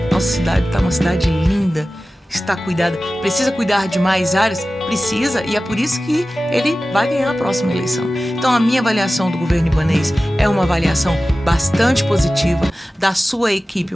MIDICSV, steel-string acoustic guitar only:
0, 0, Header, 1, 2, 480
1, 0, Start_track
1, 0, Tempo, 447094
1, 602, Time_signature, 4, 2, 24, 8
1, 13641, End_track
2, 0, Start_track
2, 0, Title_t, "Steel-string acoustic guitar"
2, 0, Program_c, 0, 25
2, 0, Note_on_c, 0, 59, 45
2, 0, Note_on_c, 0, 64, 51
2, 0, Note_on_c, 0, 69, 58
2, 124, Note_off_c, 0, 69, 0
2, 127, Note_on_c, 0, 57, 60
2, 130, Note_off_c, 0, 59, 0
2, 134, Note_off_c, 0, 64, 0
2, 143, Note_on_c, 0, 59, 67
2, 154, Note_on_c, 0, 64, 60
2, 163, Note_on_c, 0, 69, 68
2, 357, Note_off_c, 0, 69, 0
2, 365, Note_off_c, 0, 57, 0
2, 370, Note_on_c, 0, 69, 54
2, 372, Note_off_c, 0, 59, 0
2, 378, Note_off_c, 0, 64, 0
2, 389, Note_on_c, 0, 64, 53
2, 400, Note_on_c, 0, 59, 46
2, 598, Note_off_c, 0, 59, 0
2, 603, Note_on_c, 0, 57, 75
2, 606, Note_off_c, 0, 69, 0
2, 607, Note_off_c, 0, 64, 0
2, 611, Note_on_c, 0, 59, 75
2, 620, Note_on_c, 0, 64, 84
2, 627, Note_on_c, 0, 69, 93
2, 834, Note_off_c, 0, 69, 0
2, 842, Note_off_c, 0, 57, 0
2, 846, Note_off_c, 0, 59, 0
2, 847, Note_on_c, 0, 69, 61
2, 851, Note_off_c, 0, 64, 0
2, 865, Note_on_c, 0, 64, 47
2, 878, Note_on_c, 0, 59, 46
2, 1082, Note_on_c, 0, 57, 60
2, 1083, Note_off_c, 0, 59, 0
2, 1084, Note_off_c, 0, 69, 0
2, 1093, Note_off_c, 0, 64, 0
2, 1096, Note_on_c, 0, 59, 66
2, 1107, Note_on_c, 0, 64, 64
2, 1117, Note_on_c, 0, 69, 70
2, 1301, Note_off_c, 0, 69, 0
2, 1314, Note_on_c, 0, 69, 59
2, 1319, Note_off_c, 0, 64, 0
2, 1321, Note_off_c, 0, 57, 0
2, 1328, Note_off_c, 0, 59, 0
2, 1332, Note_on_c, 0, 64, 51
2, 1350, Note_on_c, 0, 59, 48
2, 1557, Note_off_c, 0, 69, 0
2, 1566, Note_off_c, 0, 64, 0
2, 1575, Note_off_c, 0, 59, 0
2, 10198, Note_on_c, 0, 49, 85
2, 10202, Note_on_c, 0, 56, 92
2, 10207, Note_on_c, 0, 61, 94
2, 10215, Note_on_c, 0, 64, 90
2, 10219, Note_on_c, 0, 68, 99
2, 10424, Note_off_c, 0, 68, 0
2, 10437, Note_on_c, 0, 68, 63
2, 10439, Note_off_c, 0, 49, 0
2, 10441, Note_off_c, 0, 56, 0
2, 10441, Note_off_c, 0, 64, 0
2, 10443, Note_off_c, 0, 61, 0
2, 10453, Note_on_c, 0, 64, 59
2, 10473, Note_on_c, 0, 61, 46
2, 10676, Note_on_c, 0, 56, 56
2, 10678, Note_off_c, 0, 61, 0
2, 10678, Note_off_c, 0, 68, 0
2, 10687, Note_off_c, 0, 64, 0
2, 10691, Note_on_c, 0, 61, 61
2, 10702, Note_on_c, 0, 64, 68
2, 10712, Note_on_c, 0, 68, 62
2, 10908, Note_off_c, 0, 68, 0
2, 10918, Note_off_c, 0, 56, 0
2, 10921, Note_on_c, 0, 68, 53
2, 10925, Note_off_c, 0, 61, 0
2, 10925, Note_off_c, 0, 64, 0
2, 10938, Note_on_c, 0, 64, 52
2, 10953, Note_on_c, 0, 61, 44
2, 11160, Note_on_c, 0, 49, 77
2, 11161, Note_off_c, 0, 68, 0
2, 11162, Note_off_c, 0, 61, 0
2, 11166, Note_off_c, 0, 64, 0
2, 11169, Note_on_c, 0, 56, 80
2, 11175, Note_on_c, 0, 61, 84
2, 11179, Note_on_c, 0, 64, 79
2, 11184, Note_on_c, 0, 68, 83
2, 11382, Note_off_c, 0, 68, 0
2, 11395, Note_on_c, 0, 68, 58
2, 11400, Note_off_c, 0, 64, 0
2, 11401, Note_off_c, 0, 49, 0
2, 11405, Note_off_c, 0, 56, 0
2, 11408, Note_off_c, 0, 61, 0
2, 11413, Note_on_c, 0, 64, 52
2, 11425, Note_on_c, 0, 61, 43
2, 11636, Note_on_c, 0, 56, 62
2, 11638, Note_off_c, 0, 68, 0
2, 11640, Note_off_c, 0, 61, 0
2, 11647, Note_off_c, 0, 64, 0
2, 11653, Note_on_c, 0, 61, 64
2, 11660, Note_on_c, 0, 64, 68
2, 11671, Note_on_c, 0, 68, 63
2, 11864, Note_off_c, 0, 68, 0
2, 11877, Note_on_c, 0, 68, 60
2, 11879, Note_off_c, 0, 56, 0
2, 11881, Note_off_c, 0, 64, 0
2, 11887, Note_off_c, 0, 61, 0
2, 11894, Note_on_c, 0, 64, 51
2, 11913, Note_on_c, 0, 61, 47
2, 12113, Note_on_c, 0, 49, 75
2, 12118, Note_off_c, 0, 61, 0
2, 12120, Note_off_c, 0, 68, 0
2, 12123, Note_off_c, 0, 64, 0
2, 12123, Note_on_c, 0, 56, 89
2, 12131, Note_on_c, 0, 61, 86
2, 12136, Note_on_c, 0, 64, 85
2, 12138, Note_on_c, 0, 68, 90
2, 12336, Note_off_c, 0, 68, 0
2, 12348, Note_on_c, 0, 68, 57
2, 12358, Note_off_c, 0, 49, 0
2, 12359, Note_off_c, 0, 64, 0
2, 12363, Note_off_c, 0, 56, 0
2, 12367, Note_off_c, 0, 61, 0
2, 12372, Note_on_c, 0, 64, 58
2, 12383, Note_on_c, 0, 61, 50
2, 12587, Note_on_c, 0, 56, 57
2, 12591, Note_off_c, 0, 61, 0
2, 12596, Note_off_c, 0, 68, 0
2, 12599, Note_off_c, 0, 64, 0
2, 12604, Note_on_c, 0, 61, 66
2, 12612, Note_on_c, 0, 64, 62
2, 12622, Note_on_c, 0, 68, 67
2, 12816, Note_off_c, 0, 68, 0
2, 12828, Note_on_c, 0, 68, 54
2, 12833, Note_off_c, 0, 64, 0
2, 12835, Note_off_c, 0, 56, 0
2, 12843, Note_off_c, 0, 61, 0
2, 12846, Note_on_c, 0, 64, 53
2, 12860, Note_on_c, 0, 61, 48
2, 13070, Note_off_c, 0, 61, 0
2, 13072, Note_on_c, 0, 49, 87
2, 13076, Note_off_c, 0, 68, 0
2, 13079, Note_off_c, 0, 64, 0
2, 13080, Note_on_c, 0, 56, 80
2, 13083, Note_on_c, 0, 61, 78
2, 13092, Note_on_c, 0, 64, 85
2, 13094, Note_on_c, 0, 68, 94
2, 13298, Note_off_c, 0, 68, 0
2, 13311, Note_on_c, 0, 68, 61
2, 13318, Note_off_c, 0, 49, 0
2, 13321, Note_off_c, 0, 64, 0
2, 13322, Note_off_c, 0, 56, 0
2, 13324, Note_off_c, 0, 61, 0
2, 13334, Note_on_c, 0, 64, 53
2, 13349, Note_on_c, 0, 61, 46
2, 13546, Note_on_c, 0, 56, 67
2, 13547, Note_off_c, 0, 61, 0
2, 13557, Note_off_c, 0, 64, 0
2, 13558, Note_off_c, 0, 68, 0
2, 13560, Note_on_c, 0, 61, 70
2, 13570, Note_on_c, 0, 64, 69
2, 13581, Note_on_c, 0, 68, 69
2, 13641, Note_off_c, 0, 56, 0
2, 13641, Note_off_c, 0, 61, 0
2, 13641, Note_off_c, 0, 64, 0
2, 13641, Note_off_c, 0, 68, 0
2, 13641, End_track
0, 0, End_of_file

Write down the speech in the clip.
Nossa cidade está uma cidade linda, está cuidada. Precisa cuidar de mais áreas? Precisa, e é por isso que ele vai ganhar a próxima eleição. Então, a minha avaliação do governo ibanês é uma avaliação bastante positiva, da sua equipe,